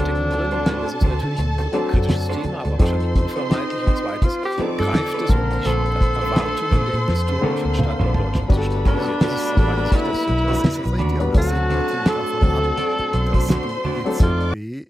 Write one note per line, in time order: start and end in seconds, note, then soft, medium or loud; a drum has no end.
0.00 0.83 D2 medium
0.00 1.10 F#3 medium
0.00 0.11 A3 medium
0.00 1.10 C4 medium
0.00 0.12 D4 medium
0.00 1.10 D4 medium
0.00 1.38 D4 medium
0.00 0.12 F#4 medium
0.00 1.11 A4 medium
0.00 2.76 A4 medium
0.00 0.12 C5 medium
0.00 2.76 A5 medium
0.15 muted clean electric guitar stroke soft
0.15 closed hi-hat soft
0.31 muted clean electric guitar stroke soft
0.31 closed hi-hat medium
0.31 muted conga soft
0.51 0.62 A3 soft
0.51 0.61 D4 soft
0.51 0.61 F#4 soft
0.51 0.61 C5 medium
0.51 closed hi-hat medium
0.66 0.89 A3 medium
0.66 0.88 D4 medium
0.66 0.87 F#4 medium
0.66 0.86 C5 medium
0.66 snare loud
0.66 closed hi-hat medium
0.66 high conga medium
0.86 muted clean electric guitar stroke soft
0.86 closed hi-hat soft
1.01 1.19 D2 medium
1.01 1.15 A3 medium
1.01 1.15 D4 medium
1.01 1.15 F#4 medium
1.01 1.16 C5 medium
1.01 kick medium
1.01 open hi-hat soft
1.01 low conga medium
1.23 1.35 D3 medium
1.23 muted clean electric guitar stroke medium
1.23 closed hi-hat soft
1.37 1.66 D2 medium
1.37 muted clean electric guitar stroke soft
1.37 closed hi-hat loud
1.37 muted conga soft
1.58 muted clean electric guitar stroke soft
1.58 closed hi-hat soft
1.72 2.60 F#3 medium
1.72 1.90 A3 medium
1.72 2.60 C4 medium
1.72 2.61 D4 medium
1.72 1.90 D4 medium
1.72 1.90 F#4 medium
1.72 2.61 A4 medium
1.72 1.90 C5 medium
1.72 closed hi-hat medium
1.93 2.34 F#2 medium
1.93 muted clean electric guitar stroke soft
1.93 kick medium
1.93 closed hi-hat soft
2.09 muted clean electric guitar stroke soft
2.09 snare loud
2.09 closed hi-hat medium
2.09 high conga medium
2.28 2.42 A3 medium
2.28 2.42 D4 medium
2.28 2.41 F#4 medium
2.28 2.41 C5 medium
2.28 closed hi-hat soft
2.43 muted clean electric guitar stroke soft
2.43 muted fingered electric bass stroke soft
2.43 closed hi-hat medium
2.43 high conga medium
2.65 2.77 D2 medium
2.65 muted clean electric guitar stroke soft
2.65 closed hi-hat medium
2.79 3.24 F2 loud
2.79 3.94 F3 medium
2.79 3.95 C4 medium
2.79 2.96 C4 medium
2.79 3.95 D#4 medium
2.79 2.96 D#4 medium
2.79 3.95 A4 medium
2.79 2.97 A4 medium
2.79 4.55 C5 medium
2.79 2.97 C5 loud
2.79 4.55 C6 medium
2.79 kick loud
2.79 closed hi-hat loud
2.79 muted conga medium
3.00 muted clean electric guitar stroke soft
3.00 closed hi-hat medium
3.15 muted clean electric guitar stroke soft
3.15 kick medium
3.15 closed hi-hat medium
3.15 muted conga soft
3.36 3.46 C4 medium
3.36 3.46 D#4 medium
3.36 3.46 A4 medium
3.36 3.45 C5 medium
3.36 closed hi-hat soft
3.51 3.67 C4 medium
3.51 3.67 D#4 medium
3.51 4.26 D#4 medium
3.51 3.68 A4 medium
3.51 3.68 C5 medium
3.51 snare loud
3.51 closed hi-hat medium
3.51 high conga medium
3.71 muted clean electric guitar stroke soft
3.71 closed hi-hat soft
3.86 3.99 C4 medium
3.86 4.00 D#4 medium
3.86 4.00 A4 medium
3.86 4.00 C5 medium
3.86 kick medium
3.86 closed hi-hat medium
4.07 muted clean electric guitar stroke soft
4.07 closed hi-hat soft
4.22 4.44 F4 medium
4.22 muted clean electric guitar stroke soft
4.22 kick medium
4.22 closed hi-hat loud
4.22 muted conga soft
4.43 4.61 G4 loud
4.43 muted clean electric guitar stroke soft
4.43 closed hi-hat medium
4.58 5.29 F3 medium
4.58 4.81 C4 medium
4.58 5.28 C4 medium
4.58 4.79 D#4 medium
4.58 5.30 D#4 medium
4.58 4.78 A4 medium
4.58 5.30 A4 medium
4.58 4.78 C5 medium
4.58 5.28 D5 medium
4.58 5.28 D6 medium
4.58 muted fingered electric bass stroke soft
4.58 closed hi-hat medium
4.58 muted conga soft
4.79 4.91 G2 medium
4.79 5.31 A4 loud
4.79 muted clean electric guitar stroke soft
4.79 closed hi-hat soft
4.94 muted clean electric guitar stroke soft
4.94 snare loud
4.94 closed hi-hat medium
4.94 high conga medium
5.14 5.30 C4 medium
5.14 5.30 D#4 medium
5.14 5.30 A4 medium
5.14 5.30 C5 medium
5.14 closed hi-hat soft
5.28 5.58 A#1 loud
5.28 6.44 D3 medium
5.28 6.44 A#3 medium
5.28 6.45 C4 medium
5.28 5.68 A#4 loud
5.28 8.46 C5 medium
5.28 6.45 A5 medium
5.28 8.46 C6 loud
5.28 muted clean electric guitar stroke soft
5.28 kick loud
5.28 closed hi-hat medium
5.28 high conga medium
5.51 muted clean electric guitar stroke soft
5.51 closed hi-hat medium
5.65 6.53 A#1 loud
5.65 5.81 A3 medium
5.65 5.81 D4 medium
5.65 5.82 F4 medium
5.65 7.79 A4 loud
5.65 5.82 C5 medium
5.65 closed hi-hat loud
5.65 muted conga medium
5.86 muted clean electric guitar stroke soft
5.86 closed hi-hat soft
6.01 muted clean electric guitar stroke soft
6.01 kick medium
6.01 closed hi-hat medium
6.01 muted conga soft
6.21 6.31 A3 soft
6.21 6.31 D4 medium
6.21 6.31 F4 medium
6.21 6.30 C5 medium
6.21 closed hi-hat medium
6.36 6.59 A3 medium
6.36 6.57 D4 medium
6.36 6.56 F4 medium
6.36 6.56 C5 medium
6.36 snare loud
6.36 closed hi-hat medium
6.36 high conga medium
6.56 muted clean electric guitar stroke soft
6.56 closed hi-hat soft
6.71 6.89 A#2 medium
6.71 6.84 A3 medium
6.71 6.85 D4 medium
6.71 6.85 F4 medium
6.71 6.85 C5 medium
6.71 kick medium
6.71 snare soft
6.71 closed hi-hat medium
6.71 low conga medium
6.92 7.05 A#2 medium
6.92 muted clean electric guitar stroke soft
6.92 closed hi-hat soft
7.08 7.36 F2 medium
7.08 muted clean electric guitar stroke soft
7.08 snare medium
7.08 muted conga soft
7.29 muted clean electric guitar stroke soft
7.41 8.30 D3 medium
7.41 7.66 A3 medium
7.41 8.30 A#3 medium
7.41 8.31 C4 medium
7.41 7.63 D4 medium
7.41 7.63 F4 medium
7.41 8.31 A4 loud
7.41 7.62 C5 medium
7.41 muted fingered electric bass stroke soft
7.41 high tom medium
7.63 7.92 D2 medium
7.63 muted clean electric guitar stroke soft
7.78 8.12 F5 medium
7.78 muted clean electric guitar stroke soft
7.78 mid tom medium
7.78 high conga medium
7.99 8.16 A#1 medium
7.99 8.12 A3 medium
7.99 8.12 D4 medium
7.99 8.11 F4 medium
7.99 8.11 C5 medium
7.99 mid tom medium
8.14 8.43 G#1 loud
8.14 8.47 A5 medium
8.14 muted clean electric guitar stroke soft
8.14 floor tom loud
8.14 high conga medium
8.35 muted clean electric guitar stroke soft
8.35 floor tom medium
8.48 8.94 G1 medium
8.48 9.37 G3 medium
8.48 9.37 B3 medium
8.48 9.37 D4 medium
8.48 9.38 F#4 medium
8.48 8.58 G4 medium
8.48 11.31 B4 medium
8.48 11.31 B5 loud
8.48 kick loud
8.48 crash loud
8.48 muted conga medium
8.57 9.41 A4 loud
8.70 closed hi-hat soft
8.85 9.08 A3 medium
8.85 9.08 D4 medium
8.85 9.96 D4 loud
8.85 9.08 F#4 medium
8.85 9.09 B4 medium
8.85 kick medium
8.85 closed hi-hat medium
8.85 muted conga soft
9.06 closed hi-hat medium
9.21 9.54 A3 medium
9.21 9.54 D4 medium
9.21 9.55 F#4 medium
9.21 9.55 B4 medium
9.21 snare loud
9.21 closed hi-hat medium
9.21 high conga medium
9.41 closed hi-hat soft
9.56 9.85 A1 medium
9.56 10.71 G3 medium
9.56 9.64 A#3 medium
9.56 10.72 D4 medium
9.56 10.72 F#4 medium
9.56 10.72 A4 medium
9.56 muted clean electric guitar stroke soft
9.56 kick medium
9.56 snare soft
9.56 open hi-hat soft
9.63 10.75 B3 medium
9.77 muted clean electric guitar stroke soft
9.77 closed hi-hat medium
9.92 10.08 A3 medium
9.92 10.09 D4 medium
9.92 11.01 E4 loud
9.92 10.09 F#4 medium
9.92 10.09 D5 medium
9.92 kick medium
9.92 closed hi-hat loud
9.92 muted conga soft
10.13 muted fingered electric bass stroke soft
10.13 closed hi-hat medium
10.27 10.57 B1 loud
10.27 muted clean electric guitar stroke soft
10.27 closed hi-hat medium
10.27 muted conga soft
10.48 10.59 A3 soft
10.48 10.58 D4 medium
10.48 10.58 F#4 medium
10.48 10.58 B4 medium
10.48 closed hi-hat soft
10.64 muted clean electric guitar stroke soft
10.64 snare loud
10.64 closed hi-hat medium
10.64 high conga medium
10.84 10.97 B1 medium
10.84 muted clean electric guitar stroke soft
10.84 closed hi-hat medium
10.99 11.28 D#2 medium
10.99 11.15 A3 medium
10.99 11.15 D4 medium
10.99 11.16 F#4 medium
10.99 11.16 D5 medium
10.99 closed hi-hat medium
10.99 high conga medium
11.19 11.32 G3 medium
11.19 11.32 B3 medium
11.19 11.32 D4 medium
11.19 11.32 F#4 medium
11.19 11.32 B4 medium
11.19 muted clean electric guitar stroke soft
11.19 closed hi-hat medium
11.34 11.79 D2 loud
11.34 11.42 F3 medium
11.34 12.22 A3 medium
11.34 12.22 C4 medium
11.34 12.23 D4 medium
11.34 12.10 F#4 loud
11.34 13.09 A4 medium
11.34 12.23 A4 medium
11.34 13.09 A5 loud
11.34 kick loud
11.34 closed hi-hat loud
11.34 muted conga medium
11.40 12.25 F#3 medium
11.55 closed hi-hat soft
11.70 11.86 A3 medium
11.70 11.87 D4 medium
11.70 11.87 F#4 medium
11.70 11.87 C5 medium
11.70 closed hi-hat medium
11.70 muted conga soft
11.91 closed hi-hat medium
12.05 12.39 A3 medium
12.05 12.39 D4 medium
12.05 12.40 F#4 medium
12.05 13.86 A4 loud
12.05 12.40 C5 medium
12.05 snare loud
12.05 closed hi-hat loud
12.05 high conga medium
12.26 closed hi-hat soft
12.41 12.71 D2 loud
12.41 13.56 F#3 medium
12.41 13.57 A3 medium
12.41 13.57 C4 medium
12.41 13.57 D4 medium
12.41 13.57 A4 medium
12.41 muted clean electric guitar stroke soft
12.41 kick medium
12.41 closed hi-hat medium
12.41 low conga medium
12.62 muted clean electric guitar stroke soft
12.62 closed hi-hat medium
12.77 12.93 A3 medium
12.77 12.93 D4 medium
12.77 12.94 F#4 medium
12.77 12.94 D5 medium
12.77 closed hi-hat loud
12.77 muted conga soft
12.98 muted fingered electric bass stroke soft
12.98 closed hi-hat medium
13.13 13.58 B1 loud
13.13 14.18 C5 medium
13.13 14.18 C6 medium
13.13 muted clean electric guitar stroke soft
13.13 closed hi-hat medium
13.13 muted conga soft
13.33 13.43 A3 soft
13.33 13.43 D4 soft
13.33 13.43 F#4 medium
13.33 13.43 C5 medium
13.33 kick medium
13.33 closed hi-hat soft
13.48 13.65 A3 medium
13.48 13.65 D4 medium
13.48 13.65 F#4 medium
13.48 13.66 C5 medium
13.48 snare loud
13.48 closed hi-hat medium
13.48 high conga medium
13.69 muted clean electric guitar stroke soft
13.69 closed hi-hat medium
13.84 13.97 A3 medium
13.84 13.97 D4 medium
13.84 13.97 F#4 medium
13.84 13.98 D5 medium
13.84 open hi-hat soft
13.84 high conga medium
14.04 14.17 F#3 medium
14.04 14.17 A3 medium
14.04 14.17 C4 medium
14.04 14.17 D4 medium
14.04 14.18 A4 medium
14.04 muted clean electric guitar stroke soft
14.04 closed hi-hat medium
14.19 14.54 F2 loud
14.19 14.54 F3 medium
14.19 14.54 A3 medium
14.19 14.54 C4 medium
14.19 14.54 D#4 medium
14.19 14.54 F4 loud
14.19 14.54 A4 medium
14.19 14.54 D5 medium
14.19 14.54 D6 loud
14.19 kick loud
14.19 closed hi-hat loud
14.19 muted conga medium
14.41 closed hi-hat medium